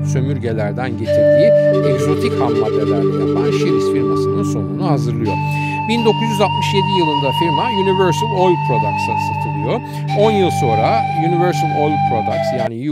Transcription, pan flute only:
1.06 1.75 D5 medium
1.73 1.84 G4 medium
1.82 1.91 A4 medium
1.89 1.99 G4 medium
1.98 2.09 A4 medium
2.07 2.17 G4 medium
2.15 2.22 A4 medium
2.21 2.31 G4 medium
2.30 2.38 A4 medium
2.36 2.48 G4 medium
2.46 2.56 A4 medium
2.55 2.66 G4 medium
2.64 2.73 A4 medium
2.72 2.81 G4 medium
2.80 2.87 A4 medium
2.86 2.96 G4 medium
2.95 3.02 A4 medium
3.01 3.13 G4 medium
3.12 3.21 A4 medium
3.20 3.28 G4 medium
3.26 3.37 A4 medium
3.35 3.45 G4 medium
3.43 3.53 A4 medium
3.51 3.60 G4 medium
3.59 3.68 A4 medium
3.67 4.32 G4 medium
5.26 5.97 A5 medium
5.96 8.36 A#5 medium
8.36 9.79 A5 medium
10.09 10.20 G5 medium
10.19 10.23 E5 medium
10.19 11.51 G5 medium
11.52 12.32 G5 medium
12.30 12.60 E5 medium
12.58 12.67 D5 medium

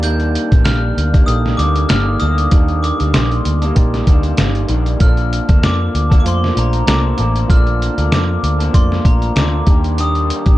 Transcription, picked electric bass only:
0.00 0.36 D#2 medium
0.52 0.63 A1 medium
0.66 0.91 A#1 medium
0.97 1.22 D2 medium
1.28 1.53 A#1 medium
1.59 1.84 D2 medium
1.91 2.15 G1 medium
2.22 2.46 D2 medium
2.52 2.90 D#2 medium
3.01 3.12 D2 medium
3.15 3.39 A#1 medium
3.46 3.70 D2 medium
3.77 4.01 A#1 medium
4.07 4.32 D2 medium
4.39 4.63 G1 medium
4.69 4.94 A#1 medium
5.01 5.39 A#1 medium
5.49 5.60 D2 medium
5.63 5.88 F2 medium
5.95 6.19 D2 medium
6.25 6.50 F2 medium
6.57 6.81 A#1 medium
6.87 7.12 C2 medium
7.19 7.43 A1 medium
7.50 7.88 A#1 loud
7.98 8.09 D2 medium
8.12 8.36 F2 medium
8.43 8.68 D2 medium
8.74 8.98 F2 medium
9.05 9.29 A#1 medium
9.36 9.61 D2 medium
9.67 10.30 D#2 medium
10.46 10.57 A1 medium

